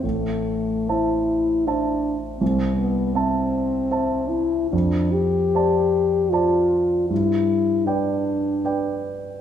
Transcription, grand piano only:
X:1
M:3/4
L:1/8
Q:1/4=78
K:Am
V:1 name="Grand piano"
A,,,2 [cea]2 [cea]2 | C,,2 [cea]2 [cea]2 | F,,2 [cda]2 [cda]2 | G,,2 [Bdg]2 [Bdg]2 |]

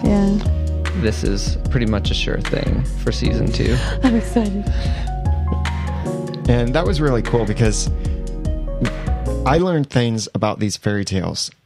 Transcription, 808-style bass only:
X:1
M:4/4
L:1/16
Q:"Swing 16ths" 1/4=75
K:Ebm
V:1 name="808-style bass" clef=bass
E,,,2 E,,4 E,,, E,,,2 E,, E,,,3 G,,,2 B,,, | A,,,2 A,,,4- A,,, A,,,3 E,,4 z2 | E,,,2 E,,,4 E,,, E,,,3 E,,,3 B,,,3 |]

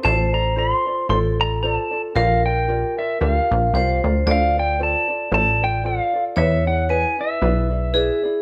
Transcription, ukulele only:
X:1
M:4/4
L:1/8
Q:"Swing" 1/4=114
K:Dm
V:1 name="Ukulele"
[FAcd] [FAd] [FAcd] [FAd] [FAcd] [FAd] [FAcd] [FAd] | [FGBd] [FBd] [FGBd] [FBd] [FGBd] [FBd] [FGBd] [FBd] | [FAcd] [FAd] [FAcd] [FAd] [FAcd] [FAd] [FAcd] [FAd] | [E^G=Bd] [EGd] [EGBd] [EGd] [EGBd] [EGd] [EGBd] [EGd] |]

